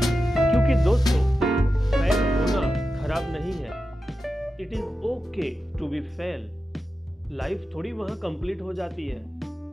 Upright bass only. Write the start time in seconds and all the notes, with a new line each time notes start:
Already playing: A#1
0.35 C#2
0.53 C2
1.40 muted upright bass stroke
1.58 G1
2.63 C2
3.67 A#1
4.72 C2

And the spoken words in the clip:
क्योंकि दोस्तों फेल होना खराब नहीं है। It is okay to be fail life थोड़ी वहाँ कंप्लीट हो जाती है।